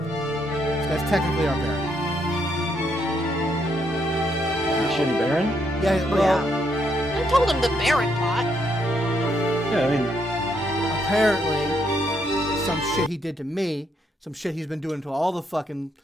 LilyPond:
<<
  \new Staff \with { instrumentName = "Violin section" } { \time 3/4 \key d \minor \tempo 4 = 69 f''8 g''8 a''16 c'''16 bes''8 c'''8 d'''8 | cis'''16 bes''16 a''8 g''2 | d''8 e''8 f''8 g''8 a''8 c'''8 | bes''8 g''8 f''4. a''8 |
bes''4. d'''8 e'''8 c'''8 | }
  \new Staff \with { instrumentName = "Violin section" } { \time 3/4 \key d \minor d''8 e''8 f''16 a''16 g''8 a''8 bes''8 | a''16 g''16 f''8 e''2 | a'8 c''8 d''8 e''8 f''8 a''8 | f''8 e''8 d''4. f''8 |
g''4. bes''8 bes''8 a''8 | }
  \new Staff \with { instrumentName = "Cello section" } { \time 3/4 \key d \minor a'4 g'4 f'4 | e'4 g'4 a'8 g'8 | f'4 a'4 g'4 | f'4 bes'8 a'8 g'8 f'8 |
e'4 d'2 | }
  \new Staff \with { instrumentName = "Viola section" } { \time 3/4 \key d \minor << { a'4 g'4 f'4 | a'4 a'4 g'4 | f'4 f'4 e'4 | d'4 g'4 f'4 |
g'16 bes'16 g'16 bes'16 g'16 bes'16 g'16 bes'16 g'16 bes'16 g'16 bes'16 | } \\ { d'2. | cis'4 cis'4 e'8 e'8 | d'2 f'4~ | f'4 e'8 d'8 d'4 |
g'16 e'16 g'16 e'16 g'16 e'16 g'16 e'16 g'16 e'16 g'16 e'16 | } >> }
  \new Staff \with { instrumentName = "Harp" } { \time 3/4 \key d \minor <d a a' d''>2. | <e a a' cis''>2. | <d a a' d''>2. | <bes, bes a' d''>2. |
<g, bes g' e''>2. | }
  \new Staff \with { instrumentName = "Double bass section" } { \clef bass \time 3/4 \key d \minor d,2 f,4 | e,2 cis,4 | d,2 c,4 | bes,,2. |
g,,4 g,,4 g,,4 | }
>>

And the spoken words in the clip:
This guy's technically our Baron. You Now, a shitty Baron? yeah, Oh, well, yeah. I told him the Baron pot. Yeah, I mean, apparently some shit he did to me, some shit he's been doing to all the fucking